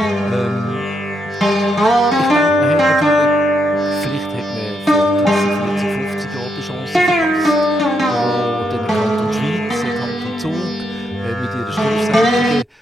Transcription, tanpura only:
0.00 2.47 G2 medium
0.00 0.64 D3 medium
0.00 1.25 G3 soft
0.64 3.09 D3 medium
1.25 1.87 G3 medium
1.87 3.72 G3 medium
2.47 4.96 G2 medium
3.10 5.58 D3 medium
3.72 4.33 G3 medium
4.33 6.22 G3 medium
4.96 8.60 G2 soft
5.59 6.74 D3 medium
6.22 7.36 G3 medium
6.74 9.23 D3 medium
7.36 8.00 G3 medium
8.00 9.85 G3 medium
8.60 11.10 G2 soft
9.23 11.70 D3 medium
9.85 10.47 G3 medium
10.47 12.33 G3 medium
11.10 12.63 G2 medium
11.70 12.63 D3 medium
12.33 12.63 G3 medium

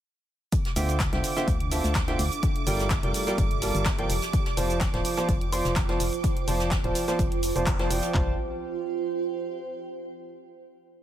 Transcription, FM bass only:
0.76 1.10 D2 loud
1.13 1.22 C2 loud
1.48 1.81 D2 loud
1.84 2.16 D2 medium
2.19 2.30 D2 medium
2.67 3.00 G1 loud
3.03 3.13 F1 loud
3.38 3.72 G1 loud
3.75 4.07 G1 medium
4.10 4.20 F1 medium
4.57 4.91 F1 loud
4.94 5.03 D1 loud
5.29 5.62 F1 loud
5.65 5.97 F1 medium
6.00 6.11 F1 medium
6.48 6.81 F1 loud
6.84 6.94 D1 loud
7.19 7.53 F1 loud
7.56 7.88 F1 medium
7.91 8.01 F1 medium
8.14 8.37 F1 loud

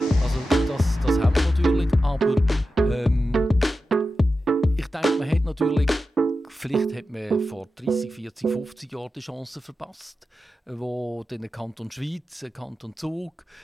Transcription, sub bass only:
0.11 0.35 G#1 medium
0.51 0.65 A1 medium
0.80 1.17 A1 loud
1.24 1.66 C#2 medium
1.65 1.89 A1 medium
1.93 2.17 F#1 loud
2.37 2.61 G#1 medium
2.78 2.92 G#1 medium
3.06 3.44 F#1 medium
3.50 3.61 G#1 medium

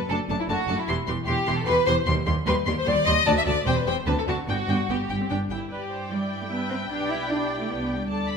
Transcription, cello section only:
0.10 0.17 F#2 medium
0.29 0.37 F#2 medium
0.49 0.57 F#2 medium
0.68 0.76 F#2 medium
0.88 0.96 E2 medium
1.07 1.15 E2 medium
1.27 1.35 E2 medium
1.47 1.55 E2 medium
1.67 1.74 E2 medium
1.87 1.95 E2 medium
2.07 2.14 D#2 medium
2.26 2.34 D#2 medium
2.47 2.55 D#2 medium
2.66 2.74 D#2 medium
2.86 2.94 D#2 medium
3.06 3.14 D#2 medium
3.27 3.34 D2 medium
3.46 3.54 D2 medium
3.66 3.74 E2 medium
3.86 3.94 E2 medium
4.07 4.15 D2 medium
4.27 4.35 D2 medium
4.48 4.56 G2 medium
4.69 4.77 G2 medium
4.89 4.97 G2 medium
5.10 5.18 G2 medium
5.30 5.38 G2 medium
5.51 5.59 G2 soft
6.11 6.19 G3 medium
6.42 6.46 A3 soft
6.51 6.59 B3 medium
6.71 6.79 C4 medium
6.90 7.10 D4 medium
7.11 7.30 E4 medium
7.30 7.59 D4 medium
7.60 7.69 A3 soft
7.69 7.99 B3 medium
7.99 8.09 G3 soft

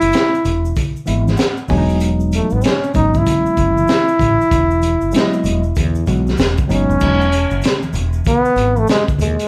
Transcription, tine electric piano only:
1.06 1.31 E3 medium
1.06 1.31 G#3 medium
1.06 1.32 B3 medium
1.06 1.32 E4 medium
1.06 1.36 E5 medium
1.37 1.67 F#5 medium
1.69 2.71 F#3 loud
1.69 2.72 G#3 medium
1.69 2.72 B3 medium
1.69 1.79 D4 medium
1.69 1.99 G#5 medium
1.78 2.76 D#4 loud
2.94 3.84 F#3 medium
2.94 3.84 G#3 medium
2.94 3.84 B3 medium
2.94 3.85 C#4 medium
5.12 5.60 F#3 medium
5.12 5.60 G#3 medium
5.12 5.61 B3 medium
5.12 5.22 D4 medium
5.20 5.64 D#5 medium
6.06 6.31 F#3 medium
6.06 6.31 G#3 medium
6.06 6.32 B3 medium
6.06 6.32 F#4 medium
6.68 6.99 F#3 medium
6.68 6.99 G#3 medium
6.68 7.00 B3 medium
6.68 7.01 D#4 medium
7.00 7.25 F#3 medium
7.00 7.25 G#3 medium
7.00 7.25 B3 medium
7.00 7.26 D#4 medium

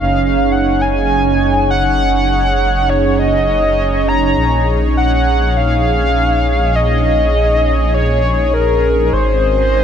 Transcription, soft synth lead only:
0.00 0.53 F5 loud
0.52 0.83 F#5 loud
0.81 1.70 G#5 loud
1.71 2.91 F#5 loud
2.89 3.19 C#5 loud
3.19 4.10 D#5 loud
4.08 4.68 A#5 loud
4.97 5.58 F#5 loud
5.57 6.77 F5 loud
6.76 7.94 D#5 loud
7.94 8.55 C#5 loud
8.54 9.15 A#4 medium
9.13 9.84 C5 loud

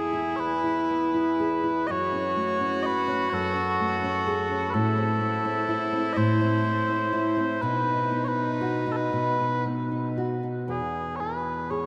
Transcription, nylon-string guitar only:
0.00 0.37 E2 medium
0.00 0.89 B3 soft
0.00 0.12 E4 medium
0.00 1.39 G#4 medium
0.13 0.63 E4 medium
0.38 1.88 E2 medium
0.64 1.13 E4 medium
0.90 1.98 B3 medium
1.14 1.62 E4 medium
1.40 2.39 G#4 medium
1.64 1.98 E4 medium
1.89 3.31 F#2 medium
2.12 2.59 C#4 medium
2.36 3.79 A3 medium
2.61 3.07 C#4 medium
3.08 3.55 C#4 medium
3.32 4.74 F#2 medium
3.56 4.02 C#4 medium
3.80 5.20 A3 medium
4.04 4.50 C#4 medium
4.27 4.84 G#4 medium
4.51 4.84 C#4 medium
4.74 6.15 A2 medium
4.97 5.44 C4 medium
5.21 6.63 A3 soft
5.45 5.91 C4 medium
5.69 7.12 E4 medium
5.93 6.40 C4 medium
6.16 7.62 A2 medium
6.41 6.87 C4 medium
6.65 7.72 A3 medium
6.88 7.36 C4 medium
7.13 7.72 E4 medium
7.37 7.72 C4 medium
7.62 9.12 B2 medium
7.86 8.35 D#4 medium
8.11 9.65 B3 medium
8.36 8.85 D#4 medium
8.61 10.16 F#4 medium
8.86 9.38 D#4 medium
9.13 10.79 B2 medium
9.39 9.90 D#4 medium
9.66 11.86 B3 soft
9.91 10.42 D#4 soft
10.18 10.79 F#4 medium
10.43 10.79 D#4 soft
10.68 11.86 E2 medium
11.20 11.86 E4 soft
11.71 11.86 G#4 soft

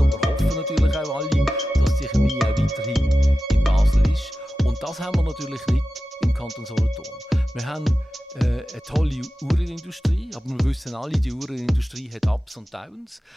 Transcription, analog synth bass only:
0.39 0.48 G#1 loud
0.78 0.90 C#2 medium
1.32 1.45 C#2 medium
1.75 1.84 C#2 medium
2.14 2.26 C#2 medium
2.57 2.66 G#1 loud
2.96 3.33 C#2 medium
3.51 3.88 G#1 medium
3.93 4.02 G#1 medium

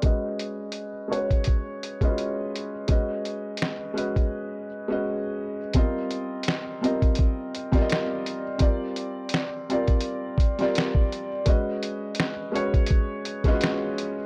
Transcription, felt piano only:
0.02 0.88 G#3 medium
0.02 0.89 C#4 medium
0.02 0.89 F#4 medium
0.02 0.90 B4 medium
0.02 0.90 D#5 medium
1.08 1.79 G#3 medium
1.08 1.80 C#4 medium
1.08 1.80 F#4 medium
1.08 1.81 B4 medium
1.08 1.81 C#5 medium
2.01 2.71 G#3 medium
2.01 2.72 C#4 medium
2.01 2.08 F4 medium
2.01 2.73 B4 medium
2.01 2.73 D#5 medium
2.09 2.75 F#4 medium
2.88 3.74 G#3 medium
2.88 3.74 C#4 medium
2.88 3.75 F#4 medium
2.88 3.75 B4 medium
2.88 3.76 D#5 medium
3.94 4.65 G#3 medium
3.94 4.66 C#4 medium
3.94 4.66 F#4 medium
3.94 4.67 B4 medium
3.98 4.67 D#5 medium
4.88 5.58 G#3 medium
4.88 5.58 C#4 medium
4.88 5.59 F#4 medium
4.88 5.59 B4 medium
4.92 5.60 D#5 medium
5.74 6.60 G3 medium
5.74 6.60 C4 medium
5.74 6.61 F4 medium
5.74 6.61 A#4 medium
5.78 6.62 D#5 medium
6.81 7.52 G3 medium
6.81 7.52 C4 medium
6.81 7.53 F4 medium
6.81 7.53 A#4 medium
6.85 7.54 D#5 medium
7.72 8.42 G3 loud
7.72 8.42 C4 medium
7.72 8.43 F4 medium
7.72 8.43 A#4 medium
7.72 7.80 D5 medium
7.82 8.47 D#5 loud
8.58 9.45 G3 medium
8.58 9.45 C4 medium
8.58 9.46 F4 medium
8.58 9.46 A#4 medium
8.58 9.46 D5 loud
9.69 10.39 G3 medium
9.69 10.39 C4 medium
9.69 10.40 F4 medium
9.69 10.40 A#4 medium
9.69 10.40 D5 medium
10.59 11.29 G3 loud
10.59 11.29 C4 medium
10.59 11.29 F4 medium
10.59 11.30 A#4 medium
10.59 11.30 D5 loud
11.45 12.31 G#3 medium
11.45 12.32 C#4 medium
11.45 12.32 F#4 medium
11.45 12.33 B4 medium
11.45 12.33 D#5 medium
12.52 13.23 G#3 medium
12.52 13.23 C#4 medium
12.52 13.24 F#4 medium
12.52 13.24 B4 medium
12.52 13.25 C#5 medium
13.45 14.14 G#3 loud
13.45 14.15 C#4 medium
13.45 13.51 F4 medium
13.45 14.16 B4 loud
13.45 14.16 D#5 loud
13.53 14.19 F#4 medium

